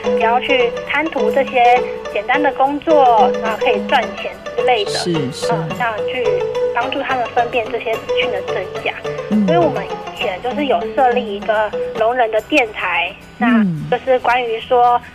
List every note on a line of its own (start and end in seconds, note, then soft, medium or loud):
0.04 0.45 G#3 medium
0.04 1.72 F4 soft
0.04 0.20 B4 medium
0.21 0.48 A4 medium
0.50 0.63 B4 medium
0.60 1.02 F3 soft
0.60 0.76 C#5 medium
0.77 1.05 D5 medium
1.06 1.20 C#5 medium
1.18 1.59 G#3 soft
1.18 1.44 B4 medium
1.47 1.62 C#5 medium
1.65 1.78 B4 medium
1.76 2.17 F#3 medium
1.76 2.86 F#4 soft
1.76 2.01 A4 medium
2.05 2.33 D5 medium
2.34 2.74 E3 soft
2.34 2.90 C#5 medium
2.90 3.17 F3 medium
2.90 3.05 B4 medium
3.06 3.19 A4 medium
3.18 3.45 G#3 soft
3.18 3.33 B4 medium
3.34 3.48 D5 medium
3.45 3.73 F#3 medium
3.45 5.10 F#4 soft
3.45 3.61 C#5 medium
3.61 3.89 B4 medium
3.74 4.01 G#3 medium
3.89 4.03 C#5 medium
4.02 4.43 F#3 medium
4.02 4.17 D5 medium
4.18 4.41 E5 medium
4.46 4.59 D5 medium
4.58 4.85 E3 medium
4.58 4.83 C#5 medium
4.87 5.13 D3 soft
5.14 5.41 F#3 medium
5.14 6.22 F#4 soft
5.14 5.43 A#4 medium
5.43 5.69 E3 medium
5.43 5.67 D5 medium
5.70 5.97 F#3 medium
5.70 6.26 C#5 medium
5.98 6.25 E3 medium
6.25 6.65 D3 medium
6.25 6.40 B4 medium
6.40 6.54 A4 medium
6.55 6.82 B4 medium
6.81 7.07 C3 medium
6.81 7.89 G#4 soft
6.81 7.06 D#5 medium
7.10 7.36 C#3 medium
7.10 7.24 E5 medium
7.25 7.38 C#5 medium
7.38 7.64 D#3 soft
7.38 7.85 D#5 medium
7.66 7.92 C3 medium
7.93 8.19 C#3 medium
7.93 8.08 C#5 medium
8.09 8.22 B4 medium
8.22 8.48 E3 soft
8.22 8.50 C#5 medium
8.48 8.75 D3 medium
8.48 9.00 F#4 soft
8.48 8.73 D5 medium
8.75 9.02 C#3 medium
8.75 9.05 E5 medium
9.05 9.32 D3 soft
9.05 9.20 D5 medium
9.18 9.48 C5 medium
9.32 9.61 F#3 soft
9.48 9.63 B4 medium
9.62 9.91 C#3 soft
9.62 9.78 A4 medium
9.76 9.92 F#4 medium
9.90 10.20 F3 soft
9.90 10.07 G#4 medium
10.07 10.23 F4 medium
10.21 10.51 F#3 soft
10.21 11.74 F#4 medium
10.51 10.81 G#3 soft
10.81 11.11 A3 soft
11.12 11.41 G#3 soft
11.42 11.72 F#3 soft
11.73 11.99 E3 soft
11.95 11.99 F#2 soft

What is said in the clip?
不要去贪图这些简单的工作，然后可以赚钱之类的，是是，那去帮助他们分辨这些资讯的真假。嗯、所以我们以。前就是有设立一个聋人的电台，那就是关于说